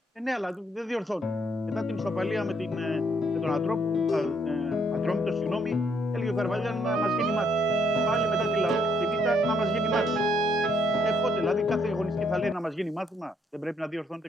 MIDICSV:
0, 0, Header, 1, 3, 480
1, 0, Start_track
1, 0, Tempo, 745342
1, 794, Time_signature, 4, 2, 24, 8
1, 8065, End_track
2, 0, Start_track
2, 0, Title_t, "Harmonica"
2, 0, Program_c, 0, 22
2, 4408, Note_on_c, 0, 74, 57
2, 4477, Note_on_c, 0, 75, 71
2, 4487, Note_off_c, 0, 74, 0
2, 4629, Note_off_c, 0, 75, 0
2, 4633, Note_on_c, 0, 76, 96
2, 5570, Note_off_c, 0, 76, 0
2, 5597, Note_on_c, 0, 69, 62
2, 5597, Note_on_c, 0, 73, 62
2, 5597, Note_on_c, 0, 76, 88
2, 5636, Note_off_c, 0, 73, 0
2, 5647, Note_off_c, 0, 69, 0
2, 5921, Note_on_c, 0, 74, 80
2, 5930, Note_off_c, 0, 76, 0
2, 6077, Note_on_c, 0, 76, 89
2, 6087, Note_off_c, 0, 74, 0
2, 6389, Note_off_c, 0, 76, 0
2, 6392, Note_on_c, 0, 69, 65
2, 6392, Note_on_c, 0, 73, 65
2, 6392, Note_on_c, 0, 76, 93
2, 6442, Note_off_c, 0, 69, 0
2, 6446, Note_off_c, 0, 73, 0
2, 6555, Note_on_c, 0, 80, 105
2, 6565, Note_off_c, 0, 76, 0
2, 6871, Note_on_c, 0, 76, 89
2, 6880, Note_off_c, 0, 80, 0
2, 7350, Note_off_c, 0, 76, 0
2, 8065, End_track
3, 0, Start_track
3, 0, Title_t, "Steel-string acoustic guitar"
3, 0, Program_c, 1, 25
3, 785, Note_on_c, 1, 45, 61
3, 1106, Note_on_c, 1, 61, 52
3, 1279, Note_on_c, 1, 52, 55
3, 1593, Note_on_c, 1, 64, 50
3, 1742, Note_off_c, 1, 52, 0
3, 1749, Note_on_c, 1, 52, 55
3, 1753, Note_on_c, 1, 67, 57
3, 2064, Note_off_c, 1, 64, 0
3, 2072, Note_on_c, 1, 64, 50
3, 2226, Note_off_c, 1, 52, 0
3, 2234, Note_on_c, 1, 52, 57
3, 2533, Note_off_c, 1, 64, 0
3, 2538, Note_off_c, 1, 67, 0
3, 2541, Note_on_c, 1, 64, 56
3, 2630, Note_off_c, 1, 64, 0
3, 2630, Note_on_c, 1, 67, 44
3, 2692, Note_off_c, 1, 45, 0
3, 2697, Note_off_c, 1, 61, 0
3, 2716, Note_off_c, 1, 67, 0
3, 2721, Note_on_c, 1, 40, 65
3, 3035, Note_on_c, 1, 56, 54
3, 3191, Note_off_c, 1, 52, 0
3, 3198, Note_on_c, 1, 52, 57
3, 3517, Note_on_c, 1, 62, 51
3, 3662, Note_off_c, 1, 62, 0
3, 3679, Note_off_c, 1, 52, 0
3, 3680, Note_off_c, 1, 40, 0
3, 3682, Note_off_c, 1, 56, 0
3, 3682, Note_on_c, 1, 47, 72
3, 4000, Note_on_c, 1, 59, 51
3, 4167, Note_on_c, 1, 54, 54
3, 4482, Note_on_c, 1, 63, 53
3, 4623, Note_off_c, 1, 54, 0
3, 4624, Note_off_c, 1, 59, 0
3, 4624, Note_off_c, 1, 63, 0
3, 4641, Note_off_c, 1, 47, 0
3, 4644, Note_on_c, 1, 40, 68
3, 4647, Note_on_c, 1, 68, 60
3, 4956, Note_on_c, 1, 56, 54
3, 5116, Note_off_c, 1, 40, 0
3, 5119, Note_on_c, 1, 40, 70
3, 5123, Note_on_c, 1, 62, 59
3, 5427, Note_off_c, 1, 68, 0
3, 5429, Note_on_c, 1, 68, 61
3, 5592, Note_off_c, 1, 40, 0
3, 5595, Note_on_c, 1, 40, 73
3, 5598, Note_off_c, 1, 62, 0
3, 5601, Note_on_c, 1, 62, 61
3, 5907, Note_off_c, 1, 56, 0
3, 5915, Note_on_c, 1, 56, 56
3, 6068, Note_off_c, 1, 40, 0
3, 6076, Note_on_c, 1, 40, 70
3, 6384, Note_off_c, 1, 62, 0
3, 6386, Note_on_c, 1, 59, 54
3, 6481, Note_off_c, 1, 59, 0
3, 6481, Note_on_c, 1, 62, 49
3, 6538, Note_off_c, 1, 68, 0
3, 6555, Note_off_c, 1, 40, 0
3, 6562, Note_off_c, 1, 62, 0
3, 6563, Note_on_c, 1, 40, 73
3, 6565, Note_on_c, 1, 68, 61
3, 6872, Note_off_c, 1, 56, 0
3, 6880, Note_on_c, 1, 56, 58
3, 7038, Note_off_c, 1, 40, 0
3, 7046, Note_on_c, 1, 40, 73
3, 7049, Note_on_c, 1, 62, 61
3, 7352, Note_off_c, 1, 68, 0
3, 7362, Note_on_c, 1, 68, 62
3, 7515, Note_off_c, 1, 40, 0
3, 7519, Note_off_c, 1, 62, 0
3, 7523, Note_on_c, 1, 40, 76
3, 7527, Note_on_c, 1, 62, 58
3, 7828, Note_off_c, 1, 56, 0
3, 7836, Note_on_c, 1, 56, 55
3, 7991, Note_off_c, 1, 40, 0
3, 7999, Note_on_c, 1, 40, 68
3, 8065, Note_off_c, 1, 40, 0
3, 8065, Note_off_c, 1, 56, 0
3, 8065, Note_off_c, 1, 62, 0
3, 8065, Note_off_c, 1, 68, 0
3, 8065, End_track
0, 0, End_of_file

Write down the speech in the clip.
Ε, ναι, αλλά δεν διορθώνεται. Μετά την ισοπαλία με, την, ε, με τον Ατρόμητο, ε, Ατρόμητος, συγγνώμη, έλεγε ο Καρβαλιάν να μας γίνει μάθημα. Πάλι ναι. μετά τη Λαμία την ήττα να μας γίνει μάθημα. Ε, πότε, δηλαδή κάθε αγωνιστική θα λέει να μας γίνει μάθημα; Δεν πρέπει να διορθώνεται